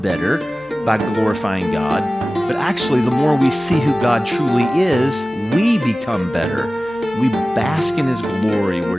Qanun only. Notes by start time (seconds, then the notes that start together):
Already playing: D4
0.10 D5
0.41 C5
0.71 A#4
1.00 A4
1.15 A#4
1.61 A4
1.91 G4
2.35 F4
2.80 A4
3.05 A4
3.11 G4
3.41 F4
3.73 A4
3.87 G4
4.31 F4
4.48 G4
4.93 A4
5.52 D5
5.77 D5
5.82 C5
6.13 A#4
6.44 A4
6.58 A#4
7.02 A4
7.33 G4
7.78 F4
8.23 A4
8.48 A#4
8.52 C5
8.82 A#4